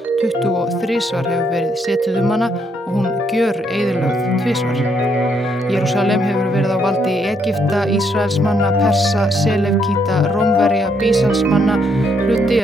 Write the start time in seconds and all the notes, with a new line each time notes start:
Already playing: A#4 D5 G5
0.05 A#4
0.20 C5
0.34 C3 F4 F5
0.66 F3
0.80 G5
0.95 A#4
1.10 C3 C5
1.25 G4 F5
1.40 D5
1.55 A#4
1.84 A#4
2.00 C5
2.14 C3 F4 F5
2.45 F3
2.59 G5
2.74 A#4
2.90 C3 C5
3.04 G4 F5
3.20 D5
3.34 A#4
3.64 B2 C#5
3.79 B4
3.95 C#3 C#5 F#5
4.09 F#4
4.25 F#3
4.40 G#5
4.54 B4
4.69 C#3
4.85 C#5 F#5
4.99 G#4 D#5
5.14 B3 C#5
5.30 B4
5.44 C#5
5.60 B4
5.75 C#3 C#5 F#5
5.90 F#4
6.05 F#3
6.20 G#5
6.34 B4
6.49 C#3
6.64 C#5 F#5
6.79 G#4 D#5
6.94 B3 C#5
7.09 B4
7.24 G2 D5
7.40 D5
7.53 D3 F5 G5
7.68 G4
7.85 G3
7.99 B5
8.14 B4
8.30 D3
8.45 F5 G5
8.59 B4 F5
8.75 D4 F5
8.90 D5
9.05 D5
9.20 D5
9.34 D3 F5 G5
9.50 G4
9.65 G3
9.79 B5
9.95 B4
10.11 D3
10.25 F5 G5
10.40 B4 F5
10.55 D4 F5
10.70 D5
10.85 C2 C5
11.00 A#4
11.15 C3 C5 D#5
11.30 D#4 G4
11.45 D#3 C4
11.59 G5
11.74 A#4
11.90 C3
12.04 C5 D#5
12.18 G4 D5
12.35 A#3 C5
12.50 A#4